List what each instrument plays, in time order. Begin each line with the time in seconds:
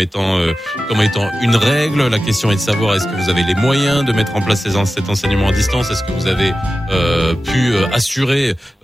0.48 pedal steel guitar C5
0.66 pedal steel guitar D5
0.74 upright piano C3 G3 D4 E4, steel-string acoustic guitar C3 G3 B3 E4 G4
0.79 upright piano B4, pedal steel guitar E5
0.95 pedal steel guitar G5
1.05 steel-string acoustic guitar C3 G3 B3 E4 G4, pedal steel guitar A5
1.22 pedal steel guitar G5
1.31 upright piano B2 E4 G4 C5, steel-string acoustic guitar C3 G3 B3 E4 G4
1.48 pedal steel guitar E5
1.61 steel-string acoustic guitar C3 G3 B3 E4 G4, pedal steel guitar D5
1.77 pedal steel guitar C#5
1.88 upright piano A2 E3 C#4 G4 B4, steel-string acoustic guitar A2 E3 G3 C#4 E4 A4
2.17 steel-string acoustic guitar A2 E3 G3 C#4 E4 A4
2.45 steel-string acoustic guitar A2 E3 G3 C#4 E4 A4
2.73 steel-string acoustic guitar A2 E3 G3 C#4 E4 A4, pedal steel guitar C#5
2.89 pedal steel guitar E5
3.00 upright piano D2 D3 E4 F4 C5, steel-string acoustic guitar D3 F3 C4 D4 A4, pedal steel guitar F5
3.13 pedal steel guitar F#5
3.18 pedal steel guitar G5
3.29 steel-string acoustic guitar D3 F3 C4 D4 A4, pedal steel guitar G5
3.55 upright piano D3 D4 E4 A4, steel-string acoustic guitar D3 F3 C4 D4 A4, pedal steel guitar F5
3.75 pedal steel guitar E5
3.85 steel-string acoustic guitar D3 F3 C4 D4 A4, pedal steel guitar F5
4.01 pedal steel guitar G5
4.12 upright piano G2 D3 F4 A4 C5, steel-string acoustic guitar G2 C3 F3 C4 D4 G4
4.41 steel-string acoustic guitar G2 C3 F3 C4 D4 G4
4.69 steel-string acoustic guitar G2 C3 F3 C4 D4 G4
4.97 steel-string acoustic guitar G2 C3 F3 C4 D4 G4
5.24 upright bass C2, steel-string acoustic guitar C3 G3 B3 E4 G4, pedal steel guitar G4 B4
5.40 upright piano C4 E4 G4 B4, pedal steel guitar A4 C5
5.51 steel-string acoustic guitar C3 G3 B3 E4 G4
5.68 pedal steel guitar B4 D5
5.79 upright bass C2, steel-string acoustic guitar C3 G3 B3 E4 G4, pedal steel guitar C5 E5
6.07 upright bass B1, steel-string acoustic guitar C3 G3 B3 E4 G4, upright piano C4 E4 G4 B4
6.25 pedal steel guitar E5 G5
6.36 upright bass A1, steel-string acoustic guitar E3 G3 C#4 E4 A4
6.63 upright bass A1, steel-string acoustic guitar E3 G3 C#4 E4 A4
6.91 upright bass B1, steel-string acoustic guitar E3 G3 C#4 E4 A4
7.07 upright piano C#4 E4 G4 A4
7.19 upright bass C#2, steel-string acoustic guitar E3 G3 C#4 E4 A4
7.47 upright bass D2, steel-string acoustic guitar D3 F3 C4 D4 A4, pedal steel guitar D4 G4
7.64 pedal steel guitar F4 A4
7.76 steel-string acoustic guitar D3 F3 C4 D4 A4
7.91 pedal steel guitar A4 C5